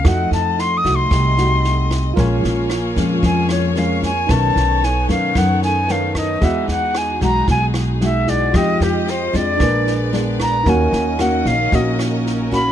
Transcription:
<<
  \new Staff \with { instrumentName = "Flute" } { \time 4/4 \key ees \minor \tempo 4 = 113 ges''8 a''8 \tuplet 3/2 { c'''8 ees'''8 c'''8~ } c'''2 | r2 aes''8 des''8 f''8 aes''8 | a''4 aes''8 f''8 fis''8 aes''8 f''8 dis''8 | e''8 fis''8 gis''8 bes''8 gis''8 r8 e''8 d''8 |
ees''8 g'8 c''8 d''4. r8 bes''8 | aes''4 ges''8 f''8 ees''8 r4 ces'''8 | }
  \new Staff \with { instrumentName = "Tine electric piano" } { \time 4/4 \key ees \minor <a' ees'' ges''>1 | <f' bes' des'' aes''>2. <f' bes' des'' aes''>4 | <dis' b' cis'' a''>2. <dis' b' cis'' a''>4 | <gis' dis'' fis''>2.~ <gis' dis'' fis''>8 <e' gis' dis'' fis''>8 |
<f' ees'' g''>2 <d' bes' ces'' aes''>2 | <ees' bes' des'' ges''>1 | }
  \new Staff \with { instrumentName = "String section" } { \time 4/4 \key ees \minor << { ees''1 | des''1~ | des''1 | r1 |
ees''2 d''2 | ees''1 | } \\ { a1 | <bes f' aes'>1 | <b dis' a'>1 | <fis' gis'>1 |
<aes f' g'>2 <ces' aes'>2 | <des' ges' bes'>1 | } >> }
  \new Staff \with { instrumentName = "Nylon-string guitar" } { \time 4/4 \key ees \minor << { <a ees' ges'>4. <a ees' ges'>4 <a ees' ges'>4. | <f aes des'>4 r8 <f aes des'>4. <f aes des'>8 r8 | <dis a cis'>4 r8 <dis a cis'>4. <dis a cis'>4 | <gis dis' fis'>4. <gis dis' fis'>4. <gis dis' fis'>4 |
<aes ees' g'>4 r8 <aes d'>4. <aes ces' d'>4 | <bes des' ges'>4 <bes des' ges'>8 r8 <bes des' ges'>4. <bes des' ges'>8 | } \\ { f2 c2 | bes,2 f,2 | b,2 fis,2 | e2 b,2 |
f2 bes,2 | ees2 bes,2 | } >> }
  \new Staff \with { instrumentName = "Upright bass" } { \clef bass \time 4/4 \key ees \minor f,8 f,4 c,8 c,2 | bes,,8 bes,,4 f,8 f,2 | b,,8 b,,4 fis,8 fis,2 | e,8 e,4 b,,8 b,,2 |
f,8 f,4 f,8 bes,,2 | ees,8 ees,4 bes,,8 bes,,2 | }
  \new DrumStaff \with { instrumentName = "Drums" } \drummode { \time 4/4 <bd ss sn>8 sn8 sn8 <bd sn>8 <bd ss sn>8 sn8 sn8 <bd ss sn>8 | <bd sn>8 sn8 <ss sn>8 <bd sn>8 <bd sn>8 <ss sn>8 sn8 <bd sn>8 | <bd ss sn>8 sn8 sn8 <bd sn>8 <bd ss sn>8 sn8 sn8 <bd ss sn>8 | <bd sn>8 sn8 <ss sn>8 <bd sn>8 <bd sn>8 <ss sn>8 sn8 <bd sn>8 |
<bd ss sn>8 sn8 sn8 <bd sn>8 <bd ss sn>8 sn8 sn8 <bd ss sn>8 | <bd sn>8 sn8 <ss sn>8 <bd sn>8 <bd sn>8 <ss sn>8 sn8 <bd sn>8 | }
>>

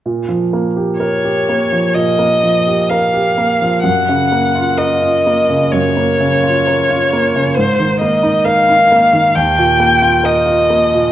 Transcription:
<<
  \new Staff \with { instrumentName = "Violin" } { \time 4/4 \key bes \minor \tempo 4 = 64 r4 des''4 ees''4 f''4 | ges''4 ees''4 des''2 | c''8 ees''8 f''4 g''4 ees''4 | }
  \new Staff \with { instrumentName = "Grand piano" } { \time 4/4 \key bes \minor bes,16 f16 bes16 g'16 bes'16 g'16 bes16 f16 bes,16 bes16 f16 g'16 bes'16 g'16 bes16 f16 | ges,16 des16 bes16 f'16 bes'16 f'16 bes16 des16 ges,16 bes16 des16 f'16 bes'16 f'16 bes16 des16 | aes,16 ees16 bes16 ees'16 bes'16 ees'16 bes16 ees16 ees,16 bes,16 bes16 f'16 bes'16 f'16 bes16 bes,16 | }
>>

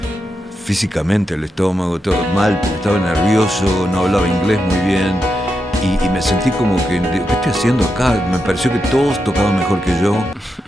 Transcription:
<<
  \new Staff \with { instrumentName = "Grand piano" } { \time 4/4 \key b \major \tempo 4 = 116 << { <ais ais'>2. r4 | r1 | r1 | r1 |
r2 r8 fis''8 gis''4 | } \\ { r1 | <dis' fis' b' fis''>8 <dis' fis' b' gis''>8 <dis' fis' b' fis''>8 <dis' fis' b' cis''>8 <dis' fis' b' fis''>8 <dis' fis' b' gis''>8 <dis' fis' b' fis''>8 <dis' fis' b' fis''>8 | <dis' fis' b' fis''>8 <dis' fis' b' fis''>8 <dis' fis' b' dis''>8 <dis' fis' b' fis''>8 <dis' fis' b' fis''>8 <dis' fis' b' fis''>8 <dis' fis' b' fis''>8 <dis' fis' b' fis''>8 | <dis' gis' b' fis''>8 <dis' gis' b' fis''>8 <dis' gis' b' fis''>8 <dis' gis' b' fis''>8 <dis' gis' b' fis''>8 <dis' gis' b' dis''>8 <dis' gis' b' fis''>8 <cis' fis' ais' fis''>8~ |
<cis' fis' ais' fis''>8 <cis' fis' ais' fis''>8 <cis' fis' ais' dis''>8 <cis' fis' ais' fis''>8 <cis' fis' ais' fis''>8 <cis' fis' ais'>8 <cis' fis' ais' fis''>8 <cis' fis' ais' fis''>8 | } >> }
  \new Staff \with { instrumentName = "Grand piano" } { \clef bass \time 4/4 \key b \major <fis gis>1 | b,4. r2 r8 | b,4. r2 r8 | gis,4. r2 ais,8~ |
ais,4 r2. | }
  \new Staff \with { instrumentName = "Clean electric guitar" } { \time 4/4 \key b \major r1 | r16 b16 r16 cis'8 r16 dis'16 r8. fis'16 r4 r16 | r16 b16 r16 cis'8 r16 dis'16 r8. fis'16 r4 r16 | r16 b16 r16 cis'8 r16 dis'16 r8. fis'16 r4 r16 |
r16 ais16 r16 cis'8 r16 dis'16 r8. fis'16 r4 r16 | }
  \new Staff \with { instrumentName = "String section" } { \time 4/4 \key b \major << { r1 | fis'1 | gis'1 | fis'1~ |
fis'1 | } \\ { r1 | <dis b>1~ | <dis b>1 | <b, gis>2.~ <b, gis>8 <cis ais>8~ |
<cis ais>1 | } >> }
  \new Staff \with { instrumentName = "Analog synth bass" } { \clef bass \time 4/4 \key b \major r1 | b,,4 b,,4 b,,4 ais,,8 ais,,8 | b,,4 b,,4 b,,4 gis,,8 fis,,8 | gis,,4 gis,,4 gis,,4 fis,,8 ais,,8 |
ais,,4 ais,,4 ais,,4 cis,8 ais,,8 | }
  \new DrumStaff \with { instrumentName = "Drums" } \drummode { \time 4/4 <cymc bd>4 r4 r4 r4 | <cymc bd>8 hh8 <hh bd sn>8 <hh tomfh>8 <hh bd>8 hh8 <hh bd sn>8 <hh tomfh>16 tomfh16 | <hh bd>16 sn16 hh8 <hh bd sn>8 <hh tomfh>8 <hh bd>8 hh8 <hh bd sn>8 <hh tomfh>16 tomfh16 | <hh bd>16 sn16 hh8 <hh bd sn>8 <hh tomfh>8 <hh bd>8 hh8 <hh bd sn>8 <hh bd>16 tomfh16 |
hh8 hh8 <hh bd sn>8 <hh tomfh>8 <hh bd>8 hh8 <bd sn>8 toml16 tomfh16 | }
>>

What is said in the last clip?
físicamente, el estómago, todo mal, porque estaba nervioso, no hablaba inglés muy bien. Y, y me sentí como que, digo, ¿qué estoy haciendo acá? Me pareció que todos tocaban mejor que yo.